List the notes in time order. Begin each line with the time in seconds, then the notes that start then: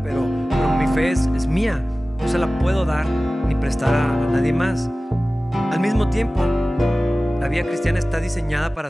Already playing: G1 D#3 A3 C4
0.10 A1 D#3 A3 C4 F4
0.50 F1 F2 C3 D#3 A3 C4 F4
0.93 D#3 A3 C4 F4
1.16 A1
2.19 D#3 A3 C4 F4
2.60 C2
3.03 D#3 A3 C4 F4
3.43 A1
3.86 A#1 A#2 D3 G3 C4 F4
4.28 G3 C4 F4
5.11 A#1
5.52 D3 G3 C4 F4
5.95 A#1
6.36 G1 D3 G3 C4 F4
6.78 A#1 A#2 F3 G#3 D4 F4 B4
7.63 G#3 D4 F4 B4
7.85 G#1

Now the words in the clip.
pero, pero mi fe es, es mía, no se la puedo dar ni prestar a nadie más. Al mismo tiempo, la vida cristiana está diseñada para